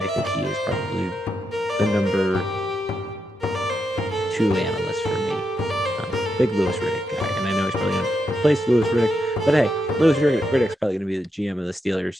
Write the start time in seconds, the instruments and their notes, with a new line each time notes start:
Already playing: harp A#4 C5 D5, fiddle D5
0.07 recorder E5, fiddle E5, harp E5
0.18 frame drum
0.24 fiddle D5, recorder D5, harp D5
0.44 fiddle C5, recorder C5, harp C5
0.69 recorder A#4, fiddle A#4, frame drum
0.73 harp A#4
1.12 recorder C5, harp C5
1.27 frame drum
1.51 recorder A#4, fiddle A#4, harp A#4
1.70 fiddle D5, harp D5, recorder D5
1.81 frame drum
1.86 fiddle C5, harp C5, recorder C5
2.04 fiddle A#4, recorder A#4, harp A#4
2.33 fiddle G4, recorder G4, frame drum
2.63 frame drum
2.89 frame drum
3.17 frame drum
3.41 fiddle A#4, harp A#4, frame drum
3.55 fiddle D5, harp D5
3.69 fiddle C5, harp C5
3.95 harp A#4, fiddle A#4, frame drum
4.09 harp A4, fiddle A4
4.37 harp A#4, fiddle A#4
4.50 harp A#4, fiddle A#4, frame drum
4.64 fiddle A4, harp A4
4.77 harp A#4, fiddle A#4
5.04 fiddle A4, harp A4, frame drum
5.30 fiddle G4, harp G4
5.58 fiddle A#4, harp A#4, frame drum
5.70 fiddle D5, harp D5
5.85 fiddle C5, harp C5
6.11 fiddle A#4, harp A#4, frame drum
6.26 fiddle A4, harp A4
6.51 fiddle A#4, harp A#4
6.65 fiddle C5, harp C5, frame drum
6.79 fiddle A#4, harp A#4
7.08 fiddle C5, harp C5
7.20 fiddle D5, harp D5, frame drum
7.47 harp D5, fiddle D5, frame drum
7.73 harp A#4, recorder A#4, fiddle A#4, frame drum
7.80 harp A#4, recorder A#4, fiddle A#4 C5
7.86 harp D5, recorder D5, fiddle D5
8.01 recorder C5, fiddle C5
8.27 recorder A#4, harp A#4, fiddle A#4, frame drum
8.42 harp A4, fiddle A4
8.67 harp A#4, recorder A#4, fiddle A#4
8.80 harp A#4, recorder A#4, fiddle A#4, frame drum
8.95 harp A4, fiddle A4, recorder A4
9.08 harp A#4, fiddle A#4
9.16 harp A#4
9.23 harp A#4
9.36 harp A4, recorder A4, fiddle A4, frame drum
9.54 recorder A4
9.61 recorder G4, fiddle G4, harp G4
9.88 fiddle A#4, recorder A#4, harp A#4, frame drum
10.00 fiddle D5, recorder D5
10.04 harp D5
10.14 fiddle C5, harp C5
10.41 recorder A#4, fiddle A#4, harp A#4, frame drum
10.55 recorder A4, fiddle A4, harp A4
10.68 recorder A4, fiddle A4, harp A4